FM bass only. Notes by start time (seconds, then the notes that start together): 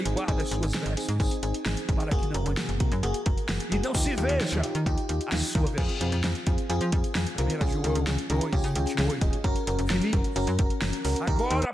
0.05 G#1
0.28 G#1
0.51 G#1
0.63 G#1
0.86 G#1
1.08 G#2
1.20 G#1
1.43 G#1
1.66 G#1
1.89 G#1
2.11 F#1
2.34 F#1
2.46 F#1
2.69 F#1
2.92 F#2
3.03 F#1
3.26 F#1
3.49 F#1
3.72 F#1
3.95 D#2
4.18 D#2
4.29 D#2
4.52 D#2
4.75 D#3
4.86 D#2
5.09 D#2
5.32 D#2
5.55 D#2
5.78 F2
6.01 F2
6.12 F2
6.24 F2
6.47 F2
6.69 F2
6.81 F3
6.93 F2
7.15 F2
7.38 C2
7.61 C#2
7.84 C#2
7.95 C#2
8.07 C#2
8.30 C#2
8.53 C#2
8.64 C#3
8.76 C#2
8.98 C#2
9.21 D#1
9.44 F#1
9.67 F#1
9.79 F#1
10.13 F#1
10.36 F#1
10.47 F#2
10.59 F#1
10.82 F#1
11.05 C#2
11.27 D#2
11.50 D#2
11.62 D#2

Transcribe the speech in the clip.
e guarda as suas vestes, para que não ande nu, e não se veja a sua vergonha. 1 João 2, 28. Filhinhos, Agora,